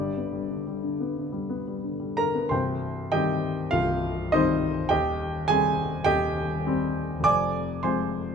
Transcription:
0.00 1.14 G1 soft
0.00 1.14 G2 medium
0.00 0.28 G3 soft
0.00 1.80 G4 medium
0.00 1.84 D5 medium
0.17 0.45 B3 soft
0.33 0.61 G3 soft
0.50 0.78 D3 soft
0.67 0.94 G3 soft
0.83 1.11 D3 soft
1.00 1.28 B3 soft
1.18 1.45 D3 soft
1.32 1.61 G3 soft
1.50 1.78 B3 soft
1.68 1.95 G3 soft
1.84 2.11 D3 soft
2.00 2.28 G3 soft
2.17 2.45 D3 soft
2.17 2.49 A#4 medium
2.17 2.51 A#5 loud
2.35 2.51 B3 soft
2.49 3.69 C1 medium
2.49 3.69 C2 medium
2.49 3.09 C5 medium
2.49 3.09 G5 medium
2.49 3.12 C6 medium
3.12 3.69 D#3 medium
3.12 3.69 G3 soft
3.12 3.70 C4 medium
3.12 3.69 G4 medium
3.12 3.69 D#5 medium
3.12 3.72 G5 loud
3.71 4.87 C1 medium
3.71 4.87 C2 medium
3.71 4.28 F4 medium
3.71 4.32 F5 loud
4.32 4.88 D#3 medium
4.32 4.88 G3 medium
4.32 4.88 C4 medium
4.32 4.87 D#4 medium
4.32 4.88 C5 medium
4.32 4.89 D#5 loud
4.89 6.04 D#1 medium
4.89 6.04 D#2 medium
4.89 5.45 G4 medium
4.89 5.45 D#5 medium
4.89 5.48 G5 loud
5.48 6.03 G3 medium
5.48 6.04 C4 medium
5.48 6.03 G#4 medium
5.48 6.07 G#5 loud
6.04 7.20 D#1 medium
6.04 7.20 D#2 medium
6.04 6.61 G4 medium
6.04 6.62 D#5 medium
6.04 6.65 G5 loud
6.66 7.21 G3 medium
6.66 7.21 C4 medium
7.20 8.34 F1 medium
7.24 8.34 F2 medium
7.24 7.79 D5 medium
7.24 7.78 G#5 medium
7.24 7.82 D6 loud
7.83 8.34 F3 soft
7.83 8.34 G#3 medium
7.83 8.34 C4 medium
7.83 8.34 C5 medium
7.83 8.34 G#5 medium
7.83 8.34 C6 medium

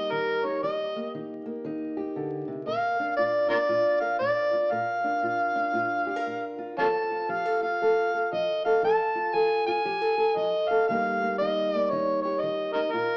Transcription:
0.00 0.60 G3 medium
0.00 0.96 A#3 medium
0.00 0.43 D#4 medium
0.00 0.63 G4 medium
0.00 0.13 D#5 loud
0.11 0.58 D#3 medium
0.11 0.46 A#4 medium
0.44 0.60 D#4 medium
0.44 0.62 C#5 medium
0.63 1.09 D#3 medium
0.63 1.96 G4 medium
0.63 1.10 D#5 medium
0.96 1.45 A#3 soft
1.14 1.61 D#3 medium
1.14 1.64 D#4 medium
1.46 2.99 A#3 medium
1.65 2.11 D#3 medium
1.65 2.64 D#4 medium
1.97 2.66 G4 medium
2.16 2.47 D3 medium
2.48 2.66 C3 medium
2.66 3.13 A#2 medium
2.66 4.00 A#4 medium
2.66 3.14 F5 loud
2.99 3.49 D4 medium
3.17 3.65 A#2 medium
3.17 3.69 F4 medium
3.17 3.47 D5 medium
3.49 4.69 D4 medium
3.49 3.56 F4 medium
3.49 3.57 A#4 medium
3.49 3.97 D5 loud
3.69 4.16 A#2 medium
3.69 4.52 F4 medium
4.00 4.69 A#4 medium
4.00 4.18 F5 medium
4.19 4.67 A#2 medium
4.19 4.73 D5 medium
4.53 5.23 F4 medium
4.71 5.19 A#2 medium
4.71 6.06 A#4 medium
4.71 6.58 F5 medium
5.04 5.54 D4 soft
5.22 5.70 A#2 medium
5.22 5.74 F4 medium
5.56 6.75 D4 medium
5.73 6.21 A#2 medium
5.73 6.58 F4 medium
6.07 6.16 G4 medium
6.16 6.77 A#4 medium
6.26 6.73 A#2 medium
6.58 6.79 F4 medium
6.78 7.25 F3 medium
6.78 8.81 C4 medium
6.78 7.11 F4 medium
6.78 7.29 A4 medium
6.78 6.87 C#5 medium
6.78 6.87 F5 medium
6.78 7.31 A5 medium
7.12 7.62 F4 medium
7.29 7.76 F3 medium
7.29 7.46 G4 medium
7.29 7.61 F5 loud
7.46 7.80 A4 soft
7.63 8.81 F4 medium
7.63 8.28 F5 loud
7.82 8.28 F3 medium
7.82 8.13 A4 medium
8.14 8.64 A4 medium
8.33 8.79 F3 medium
8.33 8.62 D#5 loud
8.65 8.81 A4 medium
8.65 8.82 F5 medium
8.83 9.30 F3 medium
8.83 9.33 A4 medium
8.83 9.36 A5 loud
9.15 9.66 F4 medium
9.34 9.81 F3 medium
9.34 9.85 A4 medium
9.34 9.66 G#5 loud
9.67 10.86 F4 medium
9.67 10.38 G#5 loud
9.85 10.33 F3 medium
9.85 10.02 G4 medium
10.02 10.17 A4 soft
10.18 10.69 A4 medium
10.36 10.84 F3 medium
10.36 10.70 D#5 loud
10.68 10.87 A4 medium
10.68 10.87 F5 loud
10.88 11.36 D#3 medium
10.88 12.91 G3 medium
10.88 11.21 A#3 medium
10.88 11.40 D#4 medium
10.88 12.24 G4 medium
10.88 11.35 F5 medium
11.22 11.72 A#3 medium
11.38 11.87 D#3 medium
11.38 11.91 D#4 medium
11.38 11.73 D#5 medium
11.73 13.16 A#3 medium
11.73 11.91 D5 medium
11.90 12.38 D#3 medium
11.90 12.74 D#4 medium
11.90 12.21 C#5 medium
12.22 12.94 G4 medium
12.22 12.42 C#5 medium
12.40 12.89 D#3 medium
12.40 12.72 D#5 medium
12.73 12.91 D#4 medium
12.73 12.81 A#4 medium
12.73 12.93 D#5 medium
12.92 13.16 A#2 medium
12.92 13.16 F4 medium
12.92 13.16 A#4 medium

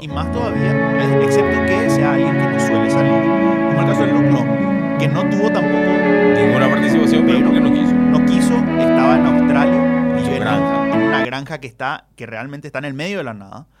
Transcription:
0.10 0.34 E2 soft
0.10 5.15 A2 soft
0.10 5.15 C#4 soft
0.33 0.56 A2 soft
0.54 0.79 C#3 soft
0.54 1.01 A4 medium
0.77 0.99 E3 soft
0.98 1.21 C#3 soft
0.98 1.43 G#4 medium
1.20 1.43 A2 soft
1.41 1.64 E2 soft
1.41 1.85 F#4 medium
1.63 1.86 A2 soft
1.84 2.06 C#3 soft
1.84 2.28 E4 soft
2.04 2.27 E3 soft
2.26 2.48 C#3 soft
2.26 2.70 F#4 medium
2.47 2.67 A2 soft
2.67 2.90 A2 soft
2.67 3.95 E4 medium
2.89 3.10 C#3 soft
3.09 3.31 E3 soft
3.30 3.52 G3 soft
3.51 3.72 E3 soft
3.71 3.95 C#3 soft
3.93 4.15 A2 soft
3.93 4.36 D4 medium
4.14 4.37 C#3 soft
4.36 4.59 E3 soft
4.36 5.18 C#4 medium
4.58 4.78 G3 soft
4.77 4.98 E3 soft
4.97 5.18 C#3 soft
5.19 7.76 D2 soft
5.19 6.85 F#3 medium
5.19 6.92 D4 soft
5.62 6.04 A4 medium
6.02 6.46 G#4 medium
6.45 6.91 F#4 medium
6.89 7.81 F#3 soft
6.89 7.79 B3 soft
6.89 7.37 E4 medium
7.36 7.81 D4 soft
7.79 10.25 E2 soft
7.79 8.69 G#3 soft
7.79 8.69 B3 soft
7.79 8.71 C#4 medium
8.70 9.60 B3 soft
8.70 10.26 B3 soft
8.70 9.17 E4 soft
9.15 9.62 D4 soft
9.61 10.05 C#4 soft
10.05 10.48 B3 soft
10.48 11.25 A2 soft
10.48 10.94 E3 soft
10.48 10.94 C#4 soft
10.93 11.25 A3 soft
10.93 11.25 E4 soft
10.93 11.25 A4 medium

